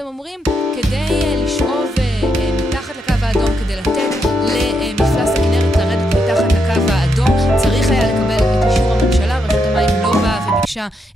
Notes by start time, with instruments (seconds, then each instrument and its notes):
0.45 grand piano D4 E4 G4 A4, kick, ride
0.83 upright bass G1, kick, hi-hat pedal, ride
1.07 grand piano D4 E4 G4 B4, ride
1.21 kick, ride
1.59 grand piano C4 E4 F4 A4, kick, ride
1.96 upright bass G1, kick, ride
2.22 grand piano C4 E4 F4 A4
2.34 kick, hi-hat pedal, ride
2.58 ride
2.72 kick, ride
3.08 upright bass G1, kick, hi-hat pedal, ride
3.33 grand piano D4 E4 G4 A4, ride
3.46 kick, ride
3.84 grand piano D4 E4 G4 A4, kick, ride
3.98 snare
4.10 snare
4.22 upright bass G1, grand piano D4 E4 G4 A4, kick, hi-hat pedal, ride
4.47 snare, ride
4.60 kick, hi-hat pedal, ride
4.98 upright bass C2, grand piano D4 E4 G4 A4 D5 E5 G5, kick, ride
5.11 upright bass A1, grand piano D#5
5.23 upright bass G1, grand piano G4 A4 E5
5.36 upright bass E2, grand piano D4 E4 G4 A4, kick, hi-hat pedal, ride
5.61 ride
5.73 upright bass F2, grand piano G4 A4 E5, kick, ride
6.11 upright bass G2, grand piano G4 A#4 D5, kick, ride
6.29 grand piano D5
6.36 grand piano A#3 D4 E4 G4 A#4 E5
6.50 upright bass E2, kick, hi-hat pedal, ride
6.75 grand piano A#3 D4 E4 G4, ride
6.88 upright bass C2, kick, hi-hat pedal, ride
7.12 ride
7.26 upright bass F1, grand piano A3 C4 D4 G4 C5 D5 G5, kick, ride
7.49 grand piano A4 E5
7.54 grand piano G4
7.63 upright bass G1, grand piano A#3 C#4 D#4 G#4, kick, hi-hat pedal, ride
7.88 grand piano A3 C4 D4 G4, ride
7.98 upright bass A1, grand piano A4 E5, kick, ride
8.03 grand piano G4
8.36 upright bass G#1, grand piano F#4 D#5, kick, ride
8.41 grand piano C5
8.61 grand piano F5
8.66 grand piano A#4 C5
8.76 upright bass A#1, kick, hi-hat pedal, ride
8.99 grand piano F#3 A#3 C4 F4, ride
9.12 upright bass D2, kick, ride
9.49 upright bass C#2, grand piano D#5, kick, ride
9.53 grand piano G#4 C5
9.76 grand piano C5 F5
9.80 grand piano G#4
9.88 upright bass F2, kick, hi-hat pedal, ride
10.04 grand piano C6
10.12 grand piano F3 G#3 C4 D#4 F5 C#6, snare, ride
10.16 grand piano G#5
10.26 upright bass G#2
10.48 grand piano D5 B5
10.52 grand piano F5